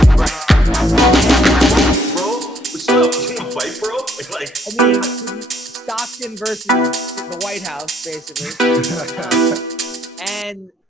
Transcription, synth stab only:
0.98 1.14 B3 medium
0.98 1.14 D#4 medium
0.98 1.14 F#4 medium
0.98 1.14 B4 loud
2.88 3.05 B3 medium
2.88 3.05 E4 medium
2.88 3.05 G4 medium
2.88 3.05 B4 loud
4.79 4.95 B3 medium
4.79 4.95 E4 medium
4.79 4.95 G4 medium
4.79 4.95 B4 loud
6.69 6.86 B3 medium
6.69 6.86 E4 medium
6.69 6.86 G4 medium
6.69 6.86 B4 loud
8.60 8.76 B3 medium
8.60 8.76 E4 medium
8.60 8.76 G4 medium
8.60 8.76 B4 loud
9.31 9.48 B3 medium
9.31 9.47 E4 medium
9.31 9.47 G4 medium
9.31 9.47 B4 medium

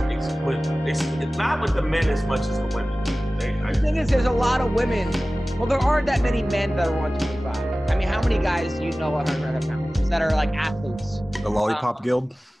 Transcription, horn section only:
0.00 1.64 G3 medium
0.00 1.65 F4 medium
0.00 1.65 A#4 medium
2.02 3.71 G3 medium
2.02 3.71 F4 medium
2.02 3.71 C5 medium
4.09 5.78 G3 medium
4.09 5.78 D#4 medium
4.09 5.78 A#4 medium
6.16 7.85 F3 medium
6.16 7.85 D#4 medium
6.16 7.85 G#4 medium
8.22 9.92 C#3 medium
8.22 9.92 C4 medium
8.22 9.92 G4 medium

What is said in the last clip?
It's with it's not with the men as much as the women. They, the I, thing is, there's a lot of women. Well, there aren't that many men that are 125. I mean, how many guys do you know at 105 pounds that are like athletes? The Lollipop Uh, Guild.